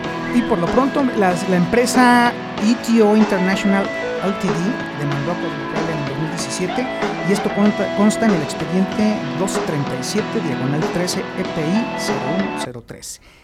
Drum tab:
HH |o---o---o---o---|o---o---o---o---|o---o---o---o---|o---o---o---o---|
SD |----o-------o---|----o-------o---|----o-------o-o-|----o-------o---|
FT |----------------|----------------|---------------o|----------------|
BD |o-----o-o-----o-|o-----o-o-----o-|o-----o-o-------|o-----o-o-----o-|

HH |o---o---o---o---|
SD |----o-------o---|
FT |----------------|
BD |o-----o-o-----o-|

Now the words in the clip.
Y por lo pronto, la empresa ETO International Ltd. demandó a Cosmotrailer en 2017 y esto consta, en el expediente 1237 diagonal 13 EPI 0103.